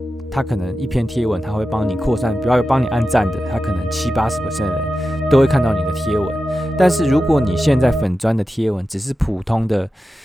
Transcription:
Already playing: synth drone D#2 D#3, ambient pad D#4 A#4 D#5
1.82 synth bell C#4
4.44 synth texture D#5
6.80 synth bell G#4

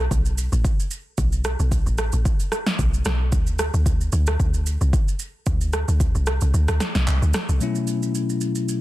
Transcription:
0.11 log drum bass B1, kick, shaker
0.26 shaker
0.38 shaker
0.52 log drum bass A1, shaker
0.65 kick, shaker
0.80 shaker
0.91 shaker
1.18 log drum bass B1, kick, shaker
1.32 shaker
1.44 cross-stick, shaker
1.59 log drum bass B1, shaker
1.72 kick, shaker
1.86 log drum bass A1, shaker
1.98 cross-stick, shaker
2.12 log drum bass A1, shaker
2.25 kick, shaker
2.40 shaker
2.52 cross-stick, shaker
2.67 snare, shaker
2.79 log drum bass B1, kick, shaker
2.94 shaker
3.05 log drum bass B1, cross-stick, snare, shaker
3.32 log drum bass D2, kick, shaker
3.47 shaker
3.59 cross-stick, shaker
3.74 log drum bass D2, shaker
3.86 kick, shaker
4.01 shaker
4.12 log drum bass D2, shaker
4.27 cross-stick, shaker
4.40 log drum bass D2, kick, shaker
4.54 shaker
4.66 shaker
4.81 log drum bass C2, shaker
4.93 kick, shaker
5.08 shaker
5.19 shaker
5.46 log drum bass D2, kick, shaker
5.61 shaker
5.73 cross-stick, shaker
5.88 log drum bass D2, shaker
6.00 kick, shaker
6.15 log drum bass C2, shaker
6.27 cross-stick, shaker
6.41 log drum bass C2, shaker
6.54 log drum bass D2, shaker
6.68 log drum bass D2, cross-stick, shaker
6.80 cross-stick, snare, shaker
6.95 log drum bass B1, snare, shaker
7.07 log drum bass C2, clap, shaker
7.22 log drum bass D2, shaker
7.34 cross-stick, snare, shaker
7.49 log drum bass C2, shaker
7.59 tine electric piano B2 F#3 A3 C#4, shaker
7.63 tine electric piano E4
7.75 shaker
7.87 shaker
8.03 shaker
8.15 shaker
8.30 shaker
8.41 shaker
8.55 shaker
8.69 shaker

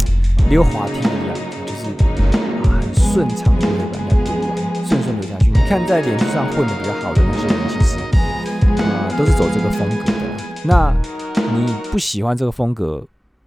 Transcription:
0.06 sub bass F1, closed hi-hat
0.24 closed hi-hat
0.39 sub bass D#1, string section C#3 F#3 A#3 D#4, kick, closed hi-hat
0.71 closed hi-hat
0.87 closed hi-hat
1.02 snare, closed hi-hat
1.35 closed hi-hat
1.52 closed hi-hat
1.68 closed hi-hat
1.84 closed hi-hat
1.99 string section C#3 F#3 A#3 D#4, kick, closed hi-hat
2.17 sub bass F#1, snare, closed hi-hat
2.32 snare, closed hi-hat
2.64 sub bass D#1, kick, closed hi-hat
2.82 closed hi-hat
2.97 string section F3 G#3 B3 G#4, kick, closed hi-hat
3.14 closed hi-hat
3.30 closed hi-hat
3.45 string section F3 G#3 B3 G#4, kick, closed hi-hat
3.61 snare, closed hi-hat
3.80 closed hi-hat
3.93 string section F3 G#3 B3 G#4, closed hi-hat
4.10 kick, closed hi-hat
4.26 closed hi-hat
4.42 closed hi-hat
4.57 closed hi-hat
4.75 closed hi-hat
4.90 snare, closed hi-hat
5.07 closed hi-hat
5.22 closed hi-hat
5.40 kick, closed hi-hat
5.54 string section C#3 F#3 A#3 D#4, horn section F#3 D#4 A#4, analog synth pad F#4 A#4 D#5 C#6, muted trumpet A#5, kick, closed hi-hat
5.88 muted trumpet G#5, closed hi-hat
6.03 closed hi-hat
6.19 muted trumpet F#5, snare, closed hi-hat
6.52 muted trumpet F5, closed hi-hat
6.68 closed hi-hat
6.84 closed hi-hat
7.01 closed hi-hat
7.15 string section C#3 F#3 A#3 D#4, muted trumpet D#5, kick, closed hi-hat
7.33 snare, closed hi-hat
7.48 snare, closed hi-hat
7.80 kick, closed hi-hat
7.98 closed hi-hat
8.13 string section F3 G#3 B3 G#4, horn section F3 B3 G#4, analog synth pad G#4 B4 G#5, muted trumpet A#5, kick, closed hi-hat
8.45 muted trumpet G#5, closed hi-hat
8.61 string section F3 G#3 B3 G#4, kick, closed hi-hat
8.77 muted trumpet F#5, snare, closed hi-hat
9.10 string section F3 G#3 B3 G#4, muted trumpet F5, closed hi-hat
9.26 kick, closed hi-hat
9.42 closed hi-hat
9.59 closed hi-hat
9.73 muted trumpet G#5, closed hi-hat
9.91 closed hi-hat
10.06 snare, closed hi-hat
10.39 closed hi-hat
10.56 closed hi-hat
10.69 sub bass D#1, horn section F#3 D#4 A#4, analog synth pad A#4 D#5 F#5 C#6, kick, closed hi-hat
11.04 closed hi-hat
11.19 closed hi-hat
11.35 snare, closed hi-hat
11.68 closed hi-hat
11.84 closed hi-hat

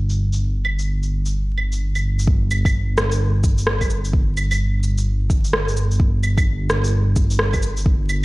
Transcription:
Already playing: detuned saw bass G1
0.10 shaker
0.33 shaker
0.65 claves
0.79 shaker
1.03 shaker
1.26 shaker
1.58 claves
1.72 shaker
1.95 claves, shaker
2.19 shaker
2.27 detuned saw bass G1, kick
2.51 cabasa, claves
2.65 kick, claves, shaker
2.98 cross-stick, cabasa
3.11 shaker
3.44 kick, cabasa
3.58 shaker
3.67 cross-stick
3.81 kick, claves, shaker
3.90 cabasa
4.05 shaker
4.13 kick
4.37 cabasa, claves
4.51 claves, shaker
4.83 cabasa
4.98 shaker
5.30 kick, cabasa
5.44 shaker
5.53 cross-stick
5.68 shaker
5.77 cabasa
5.91 shaker
6.00 kick
6.23 cabasa, claves
6.37 kick, claves, shaker
6.70 cross-stick, cabasa
6.84 shaker
7.16 kick, cabasa
7.30 shaker
7.39 cross-stick
7.53 kick, claves, shaker
7.63 cabasa
7.77 shaker
7.86 kick
8.09 cabasa, claves

